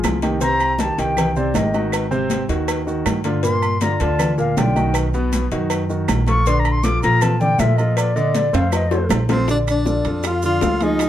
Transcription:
Already playing: grand piano F3 F4 G#4
0.04 upright bass C2, cowbell, high conga, low timbale, low agogo, claves, maracas
0.22 grand piano D#3 D#4 G4, cowbell, high conga, low agogo, maracas
0.41 grand piano C3 C4 C5, flute A#5, cowbell, high conga, maracas
0.60 high conga, low agogo, claves, maracas
0.79 grand piano D#3 D#4 G4, flute A5, cowbell, high conga, low timbale, low agogo, maracas
0.98 upright bass C2, grand piano D#3 D#4 G4, flute G5, cowbell, high conga, low agogo, maracas
1.17 cowbell, high conga, low conga, low agogo, claves, maracas
1.36 grand piano C3 C4 C5, flute D5, high conga, maracas
1.54 upright bass G#1, grand piano D#3 D#4 G4, flute D#5, cowbell, high conga, low timbale, low agogo, maracas
1.74 grand piano D#3 D#4 F#4, high conga, low agogo, maracas
1.92 cowbell, high conga, low agogo, claves, maracas
2.11 grand piano C3 C4 C5, high conga, maracas
2.30 cowbell, high conga, low timbale, low agogo, maracas
2.49 upright bass D#2, grand piano D#3 D#4 F#4, cowbell, maracas
2.68 cowbell, high conga, low agogo, claves, maracas
2.87 grand piano D#3 D#4 F#4, high conga, maracas
3.06 upright bass G2, cowbell, high conga, low timbale, low agogo, claves, maracas
3.24 grand piano D3 D4 F4, cowbell, high conga, low agogo, maracas
3.43 grand piano A#2 A#3 A#4, flute C6, cowbell, high conga, maracas
3.62 high conga, low agogo, claves, maracas
3.81 grand piano D3 D4 F4, flute A#5, cowbell, high conga, low timbale, low agogo, maracas
4.00 upright bass D2, grand piano D3 D4 F4, flute A5, cowbell, high conga, low agogo, maracas
4.19 cowbell, high conga, low conga, low agogo, claves, maracas
4.38 grand piano A#2 A#3 A#4, flute F5, high conga, maracas
4.57 upright bass B1, grand piano D3 D4 F4, flute G5, cowbell, high conga, low timbale, low agogo, maracas
4.75 grand piano D#3 D#4 F#4, high conga, low agogo, maracas
4.94 cowbell, low agogo, claves, maracas
5.14 grand piano B2 B3 B4, high conga, maracas
5.33 cowbell, high conga, low timbale, low agogo, maracas
5.51 upright bass F#2, grand piano D#3 D#4 F#4, cowbell, maracas
5.70 cowbell, high conga, low agogo, claves, maracas
5.89 grand piano D#3 D#4 F#4, high conga, maracas
6.08 upright bass A#1, cowbell, high conga, low timbale, low agogo, claves, maracas
6.26 grand piano F3 F4 A4, flute C#6, cowbell, high conga, low agogo, maracas
6.46 grand piano D3 D4 D5, flute C6, cowbell, high conga, maracas
6.60 flute A#5
6.65 high conga, low agogo, claves, maracas
6.72 flute C6
6.83 grand piano F3 F4 A4, flute D6, cowbell, high conga, low timbale, low agogo, maracas
7.03 upright bass A#2, grand piano F3 F4 A4, flute A#5, cowbell, high conga, low agogo, maracas
7.21 flute A5, cowbell, high conga, low conga, low agogo, claves, maracas
7.40 grand piano D3 D4 D5, flute G5, high conga, low conga, maracas
7.58 upright bass A#2, grand piano F3 F4 A4, flute E5, cowbell, high conga, low timbale, low agogo, maracas
7.77 grand piano F3 F4 A4, flute D#5, low agogo, maracas
7.97 flute D5, cowbell, high conga, low agogo, claves, maracas
8.16 grand piano D3 D4 D5, flute D#5, high conga, maracas
8.34 flute D5, cowbell, high conga, low timbale, low agogo, maracas
8.53 upright bass F2, grand piano A3 A4 C5, flute F5, cowbell, high timbale, maracas
8.72 flute D#5, cowbell, high bongo, high conga, low agogo, claves, maracas
8.91 grand piano A3 A4 C5, high bongo, high conga, maracas
9.09 upright bass A#1, cowbell, low bongo, high conga, low timbale, low agogo, claves, maracas
9.29 grand piano F3 F4 A4, tenor saxophone C4, flute C5, cowbell, low bongo, high conga, low timbale, low agogo, maracas
9.48 grand piano D3 D4 D5, tenor saxophone D4, flute D5, high bongo, high timbale, maracas
9.67 tenor saxophone D4, flute D5, high conga, high timbale, claves, maracas
9.86 grand piano F3 F4 A4, high bongo, high conga, low timbale, maracas
10.05 upright bass F2, grand piano F3 F4 A4, high conga, high timbale, maracas
10.23 tenor saxophone F4, flute F5, high bongo, high conga, high timbale, claves, maracas
10.42 grand piano D3 D4 D5, tenor saxophone F4, flute F5, high conga, maracas
10.61 upright bass C#2, grand piano F3 F4 A4, high bongo, low bongo, high conga, high timbale, low timbale, maracas
10.81 grand piano F3 F4 G#4, tenor saxophone D#4, flute D#5, high conga, high timbale, maracas
10.99 high bongo, high timbale, claves, maracas

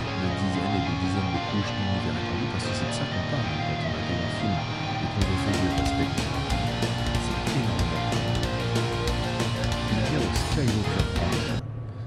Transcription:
0.03 overdriven electric guitar C#3 G#3 C#4, distorted electric guitar C#3 G#3 C#4 F4 G#4
0.07 lead electric guitar C#5
0.31 lead electric guitar D#5
0.55 lead electric guitar F5
0.68 distorted electric guitar C#3 G#3 C#4 F4 G#4
0.83 overdriven electric guitar C#3 G#3 C#4, lead electric guitar G#5
1.00 overdriven electric guitar C#3 G#3
1.04 overdriven electric guitar C#4
1.17 lead electric guitar G5
1.32 overdriven electric guitar A#2 F3 A#3, distorted electric guitar A#2 F3 A#3 D4, lead electric guitar F5
1.36 distorted electric guitar F4
1.49 lead electric guitar D5
1.66 lead electric guitar D5
1.99 distorted electric guitar A#2 F3 A#3 D4 F4
2.13 overdriven electric guitar A#2 F3 A#3
2.29 overdriven electric guitar A#2 F3 A#3
2.61 overdriven electric guitar D#2 A#2, distorted electric guitar D#2 A#2 D#3 G3 A#3, lead electric guitar C5
2.65 overdriven electric guitar D#3, distorted electric guitar D#4
2.88 lead electric guitar D5
3.12 lead electric guitar D#5
3.28 distorted electric guitar D#2 A#2 D#3 G3 A#3 D#4
3.42 overdriven electric guitar D#2 A#2 D#3, lead electric guitar G5
3.59 overdriven electric guitar D#2 A#2 D#3, lead electric guitar F5
3.75 lead electric guitar D#5
3.91 overdriven electric guitar D#2 A#2 D#3, distorted electric guitar D#2 A#2 D#3 G3 A#3 D#4
4.09 lead electric guitar D#5
4.40 lead electric guitar F5
4.56 distorted electric guitar D#2 A#2 D#3 G3 A#3 D#4, lead electric guitar G5
4.71 overdriven electric guitar D#2 A#2 D#3
4.87 overdriven electric guitar D#2 A#2 D#3
5.20 picked electric bass C#2, overdriven electric guitar C#3 G#3 C#4, distorted electric guitar C#3 G#3 C#4 F4 G#4, lead electric guitar C#5, kick, crash
5.36 picked electric bass C#2, crash
5.48 lead electric guitar D#5
5.53 picked electric bass C#2, snare, crash
5.69 picked electric bass C#2, lead electric guitar F5, crash
5.78 kick
5.85 picked electric bass C#2, distorted electric guitar C#3 G#3 C#4 F4 G#4, kick, crash
6.01 picked electric bass C#2, overdriven electric guitar C#3 G#3 C#4, lead electric guitar G#5, crash
6.16 picked electric bass C#2, overdriven electric guitar C#3 G#3 C#4, snare, crash
6.33 picked electric bass C#2, lead electric guitar G5, crash
6.49 picked electric bass A#1, overdriven electric guitar A#2 F3 A#3, distorted electric guitar A#2 F3 A#3 D4 F4, lead electric guitar F5, kick, crash
6.65 picked electric bass A#1, lead electric guitar D5, crash
6.81 picked electric bass A#1, lead electric guitar D5, snare, crash
6.98 picked electric bass A#1, crash
7.07 kick
7.13 picked electric bass A#1, distorted electric guitar A#2 F3 A#3 D4 F4, kick, crash
7.29 picked electric bass A#1, overdriven electric guitar A#2 F3 A#3, crash
7.45 picked electric bass A#1, overdriven electric guitar A#2 F3 A#3, snare, crash
7.63 crash
7.78 picked electric bass A#1, overdriven electric guitar A#2 F3 A#3, distorted electric guitar A#2 F3 A#3 D4 F4, kick, crash
7.95 picked electric bass A#1, lead electric guitar F5, crash
8.11 picked electric bass A#1, lead electric guitar D5, snare, crash
8.27 picked electric bass A#1, crash
8.35 kick
8.43 picked electric bass A#1, distorted electric guitar A#2 F3 A#3 D4 F4, lead electric guitar C5, kick, crash
8.58 picked electric bass A#1, overdriven electric guitar A#2 F3 A#3, lead electric guitar A#4, crash
8.73 overdriven electric guitar A#2 F3 A#3, picked electric bass A#2, snare, crash
8.91 picked electric bass A#1, crash
9.06 picked electric bass A#1, overdriven electric guitar A#2 F3 A#3, distorted electric guitar A#2 F3 A#3 D4, lead electric guitar D5, kick, crash
9.10 distorted electric guitar F4
9.23 picked electric bass A#1, lead electric guitar C5, crash
9.39 picked electric bass A#1, lead electric guitar D5, snare, crash
9.55 picked electric bass A#1, lead electric guitar D5, crash
9.64 kick
9.72 picked electric bass A#1, distorted electric guitar A#2 F3 A#3 D4 F4, kick, crash
9.86 picked electric bass A#1, overdriven electric guitar A#2 F3 A#3, crash
10.01 picked electric bass D2, overdriven electric guitar A#2 F3, lead electric guitar C5, snare
10.06 overdriven electric guitar A#3
10.20 snare
10.35 picked electric bass D#1, overdriven electric guitar D#2 A#2 D#3, distorted electric guitar D#2 A#2 D#3, kick, crash
10.51 picked electric bass D#1, overdriven electric guitar D#2 A#2, distorted electric guitar D#2 A#2, kick, crash
10.67 picked electric bass D#1, overdriven electric guitar D#2 A#2, distorted electric guitar D#2 A#2, snare, crash
10.83 overdriven electric guitar D#2 A#2 D#3, distorted electric guitar D#2 A#2 D#3, lead electric guitar A#4, crash
10.99 picked electric bass D#1, overdriven electric guitar D#2 A#2, distorted electric guitar D#2 A#2, kick, crash
11.15 overdriven electric guitar D#2 A#2 D#3, distorted electric guitar D#2 A#2 D#3, lead electric guitar F#4, kick, crash
11.31 picked electric bass D#1, overdriven electric guitar D#2 A#2, distorted electric guitar D#2 A#2, lead electric guitar A#4, snare, crash
11.48 picked electric bass A#1, overdriven electric guitar D#2 A#2, distorted electric guitar D#2 A#2, lead electric guitar C#5, crash

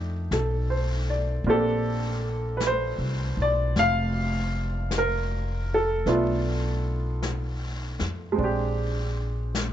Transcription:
Already playing: upright bass F2, grand piano A3 D4 D#4 G4 A#4
0.31 upright bass B1, grand piano A4, brush sweep, snare, hi-hat pedal
0.70 grand piano C5
1.10 grand piano D5
1.44 upright bass A#1, grand piano A#3 C4 D4, brush sweep
1.49 grand piano G4 A4
2.57 grand piano B4, brush sweep, snare, hi-hat pedal
2.67 grand piano C5
2.98 upright bass C2
3.37 upright bass B1
3.42 grand piano D5
3.76 upright bass F1, grand piano F5, brush sweep, snare
4.91 brush sweep, snare, hi-hat pedal
4.98 grand piano A#4
5.74 grand piano A4
6.06 upright bass B1, grand piano A3 B3 D4 F4, brush sweep, snare
7.22 brush sweep, snare, hi-hat pedal
7.99 upright bass F2, snare
8.32 grand piano G#3 C4
8.38 upright bass A#1, grand piano D4, brush sweep
8.44 grand piano G4
9.55 brush sweep, snare, hi-hat pedal

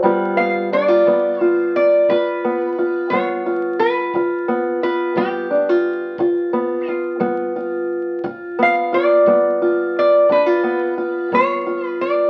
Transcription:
0.03 steel-string acoustic guitar G2 G3 B3 F4 B4, kick
0.37 steel-string acoustic guitar B3, resonator guitar played with a steel bar F5
0.72 steel-string acoustic guitar D4, resonator guitar played with a steel bar D5
0.88 steel-string acoustic guitar F4
1.06 steel-string acoustic guitar G3 B3, kick
1.41 steel-string acoustic guitar F4, resonator guitar played with a steel bar C5
1.76 resonator guitar played with a steel bar D5
2.09 steel-string acoustic guitar G2 F4, resonator guitar played with a steel bar B4, kick
2.45 steel-string acoustic guitar B3
2.79 steel-string acoustic guitar F4
3.10 steel-string acoustic guitar G3 B3, resonator guitar played with a steel bar C#5, kick
3.46 steel-string acoustic guitar F4
3.79 resonator guitar played with a steel bar B4
4.14 steel-string acoustic guitar G2 F4, kick
4.48 steel-string acoustic guitar B3
4.83 steel-string acoustic guitar F4, resonator guitar played with a steel bar B4
5.16 steel-string acoustic guitar G3 B3, resonator guitar played with a steel bar G4, kick
5.51 steel-string acoustic guitar D4
5.69 steel-string acoustic guitar F4
6.18 steel-string acoustic guitar G2 F4, kick
6.53 steel-string acoustic guitar B3
6.88 steel-string acoustic guitar F4, resonator guitar played with a steel bar F4
7.20 steel-string acoustic guitar G3 B3, kick
7.56 steel-string acoustic guitar F4
8.24 steel-string acoustic guitar G2 F4, kick
8.59 steel-string acoustic guitar B3, resonator guitar played with a steel bar F5
8.93 steel-string acoustic guitar F4, resonator guitar played with a steel bar D5
9.26 steel-string acoustic guitar G3 B3, kick
9.62 steel-string acoustic guitar F4
9.99 resonator guitar played with a steel bar D5
10.29 steel-string acoustic guitar G2 D4, resonator guitar played with a steel bar B4, kick
10.46 steel-string acoustic guitar F4
10.64 steel-string acoustic guitar B3
10.98 steel-string acoustic guitar F4
11.32 steel-string acoustic guitar G3 B3, resonator guitar played with a steel bar C#5, kick
11.66 steel-string acoustic guitar F4
11.87 resonator guitar played with a steel bar B4
12.01 resonator guitar played with a steel bar D5

